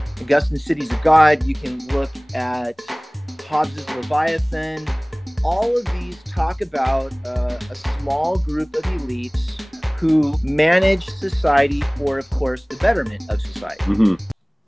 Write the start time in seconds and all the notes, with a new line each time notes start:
0.06 closed hi-hat, mid tom, tambourine
0.17 snare, closed hi-hat, open hi-hat
0.31 closed hi-hat, tambourine, high conga
0.42 kick, closed hi-hat, tambourine
0.56 closed hi-hat, tambourine
0.66 closed hi-hat, open hi-hat, high conga
0.80 cross-stick, snare, tambourine
0.91 kick, snare, clap, closed hi-hat, tambourine
1.05 open hi-hat, tambourine, high conga
1.16 cross-stick, closed hi-hat, mid tom, open hi-hat
1.30 closed hi-hat, tambourine
1.41 kick, cross-stick, closed hi-hat, tambourine, high conga
1.55 snare, closed hi-hat, tambourine
1.66 snare, closed hi-hat, open hi-hat
1.80 closed hi-hat, tambourine, high conga
1.90 kick, snare, clap, closed hi-hat, tambourine
2.04 closed hi-hat, tambourine
2.15 snare, closed hi-hat, open hi-hat, high conga
2.29 closed hi-hat, mid tom, tambourine
2.40 closed hi-hat, tambourine
2.54 closed hi-hat, open hi-hat, tambourine, high conga
2.65 closed hi-hat, open hi-hat
2.79 cross-stick, closed hi-hat, tambourine
2.90 snare, clap, closed hi-hat, open hi-hat, tambourine, high conga
3.03 closed hi-hat, tambourine
3.14 closed hi-hat, mid tom, open hi-hat
3.28 snare, closed hi-hat, tambourine, high conga
3.39 cross-stick, snare, closed hi-hat, tambourine
3.53 snare, clap, closed hi-hat, tambourine
3.64 snare, closed hi-hat, mid tom, open hi-hat, high conga
3.78 snare, closed hi-hat, tambourine
3.89 snare, clap, closed hi-hat, tambourine
4.03 snare, closed hi-hat, mid tom, tambourine, high conga
4.13 closed hi-hat, open hi-hat
4.27 snare, closed hi-hat, tambourine
4.38 kick, closed hi-hat, tambourine, crash
4.52 closed hi-hat, tambourine, high conga
4.63 closed hi-hat, open hi-hat
4.77 cross-stick, snare, tambourine
4.88 kick, snare, clap, closed hi-hat, tambourine, high conga
5.02 open hi-hat, tambourine
5.13 cross-stick, closed hi-hat, mid tom, open hi-hat
5.27 closed hi-hat, tambourine, high conga
5.37 kick, cross-stick, closed hi-hat, tambourine
5.51 snare, closed hi-hat, tambourine
5.62 snare, closed hi-hat, open hi-hat, high conga
5.76 closed hi-hat, tambourine
5.87 kick, snare, clap, closed hi-hat, tambourine
6.01 closed hi-hat, tambourine, high conga
6.12 snare, closed hi-hat, open hi-hat
6.26 closed hi-hat, mid tom, tambourine
6.37 kick, closed hi-hat, tambourine, high conga
6.51 closed hi-hat, open hi-hat, tambourine
6.61 closed hi-hat, open hi-hat
6.75 cross-stick, closed hi-hat, tambourine, high conga
6.86 kick, snare, clap, closed hi-hat, open hi-hat, tambourine
7.00 closed hi-hat, tambourine
7.11 closed hi-hat, mid tom, open hi-hat, high conga
7.25 snare, closed hi-hat, tambourine
7.36 kick, cross-stick, closed hi-hat, tambourine
7.50 snare, clap, closed hi-hat, tambourine, high conga
7.61 snare, closed hi-hat, mid tom, open hi-hat
7.75 snare, closed hi-hat, tambourine
7.85 kick, snare, clap, closed hi-hat, tambourine, high conga
7.99 closed hi-hat, mid tom, tambourine
8.10 snare, closed hi-hat, open hi-hat
8.24 closed hi-hat, tambourine, high conga
8.35 kick, closed hi-hat, tambourine
8.49 closed hi-hat, tambourine
8.60 closed hi-hat, open hi-hat, high conga
8.74 cross-stick, snare, tambourine
8.85 kick, snare, clap, closed hi-hat, tambourine
8.99 open hi-hat, tambourine, high conga
9.09 closed hi-hat, mid tom, open hi-hat
9.23 closed hi-hat, tambourine
9.34 kick, cross-stick, closed hi-hat, tambourine, high conga
9.48 snare, closed hi-hat, tambourine
9.59 snare, closed hi-hat, open hi-hat
9.73 closed hi-hat, tambourine, high conga
9.84 kick, snare, clap, closed hi-hat, tambourine
9.98 closed hi-hat, tambourine
10.09 snare, closed hi-hat, open hi-hat, high conga
10.23 closed hi-hat, mid tom, tambourine
10.33 kick, closed hi-hat, tambourine
10.47 closed hi-hat, open hi-hat, tambourine, high conga
10.58 closed hi-hat, open hi-hat
10.72 cross-stick, closed hi-hat, tambourine
10.83 kick, snare, clap, closed hi-hat, open hi-hat, tambourine, high conga
10.97 closed hi-hat, tambourine
11.08 cross-stick, closed hi-hat, mid tom, open hi-hat
11.22 snare, closed hi-hat, tambourine, high conga
11.32 kick, cross-stick, closed hi-hat, tambourine
11.46 snare, clap, closed hi-hat, tambourine
11.57 snare, closed hi-hat, mid tom, open hi-hat, high conga
11.71 kick, snare, closed hi-hat, tambourine
11.82 kick, snare, clap, closed hi-hat, tambourine
11.96 closed hi-hat, mid tom, tambourine, high conga
12.07 snare, closed hi-hat, open hi-hat
12.21 closed hi-hat, tambourine
12.32 kick, closed hi-hat, tambourine
12.46 closed hi-hat, tambourine, high conga
12.56 closed hi-hat, open hi-hat
12.70 cross-stick, snare, tambourine
12.81 kick, snare, clap, closed hi-hat, tambourine, high conga
12.95 open hi-hat, tambourine
13.06 cross-stick, closed hi-hat, mid tom, open hi-hat
13.20 closed hi-hat, tambourine, high conga
13.31 kick, cross-stick, closed hi-hat, tambourine
13.45 snare, closed hi-hat, tambourine
13.56 snare, closed hi-hat, open hi-hat, high conga
13.70 closed hi-hat, tambourine
13.80 kick, snare, clap, closed hi-hat, tambourine
13.94 closed hi-hat, tambourine, high conga
14.05 snare, closed hi-hat, open hi-hat
14.19 closed hi-hat, mid tom, tambourine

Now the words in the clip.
Augustine's Cities of God, you can look at Hobbes's Leviathan. All of these talk about uh, a small group of elites who manage society for, of course, the betterment of society. hmm